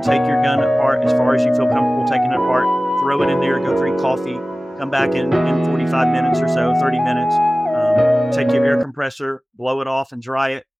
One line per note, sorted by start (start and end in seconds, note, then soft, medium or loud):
0.00 0.22 E5 soft
0.00 0.22 G5 medium
0.05 0.49 B2 medium
0.05 0.49 B3 medium
0.05 0.50 D#4 medium
0.05 0.50 A#4 medium
0.05 0.50 C#5 loud
0.05 0.59 F#5 loud
0.55 0.98 B2 medium
0.55 0.98 B3 medium
0.55 0.99 D#4 medium
0.55 0.99 A#4 medium
0.55 0.99 C#5 medium
0.55 1.04 D#5 medium
1.03 1.62 B2 medium
1.03 1.62 B3 medium
1.03 1.63 D#4 medium
1.03 1.63 A#4 medium
1.03 1.63 C#5 medium
1.03 1.73 D#5 medium
1.69 2.35 B2 medium
1.69 2.35 B3 medium
1.69 2.36 D#4 medium
1.69 2.36 A#4 medium
1.69 2.36 D#5 medium
1.69 2.07 G#5 medium
2.05 2.36 F#5 loud
2.34 3.08 F#3 medium
2.34 3.08 C#4 medium
2.34 3.09 E4 medium
2.34 3.09 G#4 medium
2.34 2.43 A#4 medium
2.34 3.64 B5 loud
2.44 3.12 B4 medium
3.19 3.61 F#3 medium
3.19 3.62 C#4 medium
3.19 3.62 E4 medium
3.19 3.62 G#4 medium
3.19 3.63 B4 loud
3.67 4.85 F#3 medium
3.67 4.85 C#4 medium
3.67 4.85 E4 medium
3.67 4.85 G#4 medium
3.67 4.86 A#4 medium
4.99 5.28 F#3 medium
4.99 5.29 C#4 medium
4.99 5.29 E4 medium
4.99 5.29 G#4 medium
4.99 5.30 B4 medium
5.32 6.20 E3 loud
5.32 6.20 B3 medium
5.32 6.20 F#4 loud
5.32 5.40 G4 medium
5.32 6.21 D#5 loud
5.40 6.24 G#4 medium
6.01 6.34 F#5 loud
6.31 7.48 E3 medium
6.31 7.48 B3 medium
6.31 7.49 F#4 medium
6.31 7.49 G#4 medium
6.31 6.68 E5 loud
6.31 7.49 E5 medium
6.66 7.00 F#5 loud
6.98 7.66 G#5 loud
7.65 8.33 D#5 loud
7.96 8.40 B2 medium
7.96 8.40 B3 medium
7.96 8.41 C#4 medium
7.96 8.41 A#4 medium
7.96 8.41 D#5 loud
8.31 8.83 C#5 loud
8.46 8.83 B2 medium
8.46 8.83 B3 medium
8.46 8.83 C#4 medium
8.46 8.83 A#4 medium
8.46 8.83 C#5 medium